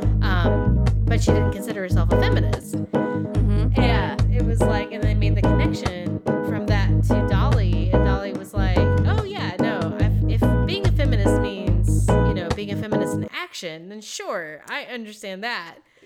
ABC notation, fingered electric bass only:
X:1
M:4/4
L:1/16
Q:1/4=72
K:G#m
V:1 name="Fingered electric bass" clef=bass
G,,,3 B,,, G,,,2 F,,, z2 G,,, G,,,2 z4 | G,,,2 A,,, z G,,,3 z G,,,2 A,,, z4 z | G,,,3 A,,, G,,,2 B,,, z2 G,,, F,,,2 z4 | G,,,2 A,,, z G,,,3 z G,,,2 A,,, z4 z |]